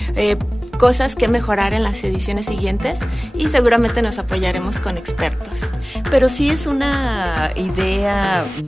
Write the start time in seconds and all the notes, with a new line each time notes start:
0.08 A1 F4, closed hi-hat, mid tom
0.19 A4, open hi-hat
0.30 A1 B3, closed hi-hat
0.41 kick, closed hi-hat
0.52 A1 A3, closed hi-hat
0.62 F4, open hi-hat
0.68 closed hi-hat
0.73 A1 A4, closed hi-hat, mid tom
0.84 B3, kick, open hi-hat
0.95 A1, closed hi-hat
1.06 A3, open hi-hat
1.17 A1 F4, closed hi-hat
1.28 E3 C4 A4, kick, closed hi-hat
1.39 A1 B3, closed hi-hat, mid tom
1.49 open hi-hat
1.60 A1 A3, closed hi-hat
1.71 F4, kick, closed hi-hat
1.82 A1 A4, closed hi-hat
1.93 B3, open hi-hat
2.04 A1, closed hi-hat, mid tom
2.15 A3, kick, closed hi-hat
2.26 A1 F4, closed hi-hat
2.36 A3, open hi-hat
2.42 closed hi-hat
2.47 A1 E3 B3 C4 A4, closed hi-hat
2.58 kick, closed hi-hat
2.69 A1 G3, closed hi-hat, mid tom
2.80 E3 A3 C4 A4, open hi-hat
2.91 A1 B3, closed hi-hat
3.01 E3 B3 C4 A4, kick, clap, closed hi-hat
3.13 A1, closed hi-hat, mid tom
3.23 A3, open hi-hat
3.34 A1 F4, closed hi-hat
3.45 A4, kick, clap, closed hi-hat
3.56 A1 B3, closed hi-hat
3.67 open hi-hat
3.78 A1 A3, closed hi-hat, mid tom
3.88 F4, kick, clap, closed hi-hat
3.99 A1 A4, closed hi-hat
4.10 B3, open hi-hat
4.16 closed hi-hat
4.21 A1, closed hi-hat
4.32 A3, kick, clap, open hi-hat
4.43 A1 F4, closed hi-hat, mid tom
4.54 E3 C4 A4, open hi-hat
4.65 A1 B3, closed hi-hat
4.75 E3 C4 A4, kick, clap, closed hi-hat
4.86 A1 A3, closed hi-hat
4.97 F4, open hi-hat
5.08 A1 A4, closed hi-hat, mid tom
5.19 B3, kick, clap, closed hi-hat
5.30 A1, closed hi-hat
5.41 A3, open hi-hat
5.52 A1 F4, closed hi-hat
5.62 A4, kick, clap, closed hi-hat
5.73 A1 B3, closed hi-hat, mid tom
5.84 open hi-hat
5.90 closed hi-hat
5.95 A1 A3, closed hi-hat
6.06 E3 C4 F4 A4, kick, clap, closed hi-hat
6.17 A1 A4, closed hi-hat
6.27 B3, open hi-hat
6.39 A1, closed hi-hat, mid tom
6.49 E3 A3 C4 A4, kick, clap, closed hi-hat, riser
6.60 A1 F4, closed hi-hat
6.71 A4, open hi-hat
6.82 A1 B3, closed hi-hat
6.93 kick, clap, closed hi-hat
7.04 A1 A3, closed hi-hat, mid tom
7.14 F4, open hi-hat
7.25 A1 A4, closed hi-hat
7.36 B3, kick, clap, closed hi-hat
7.47 A1, closed hi-hat
7.58 A3, open hi-hat
7.64 closed hi-hat
7.69 A1 F4, closed hi-hat, mid tom
7.80 A4, kick, clap, open hi-hat
7.91 A1 B3, closed hi-hat
8.01 open hi-hat
8.12 A1 A3, closed hi-hat
8.23 E3 C4 F4 A4, clap, closed hi-hat
8.34 A4, closed hi-hat, mid tom
8.45 B3, open hi-hat
8.56 closed hi-hat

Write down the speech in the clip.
eh, cosas que mejorar en las ediciones siguientes y seguramente nos apoyaremos con expertos. Pero sí es una idea,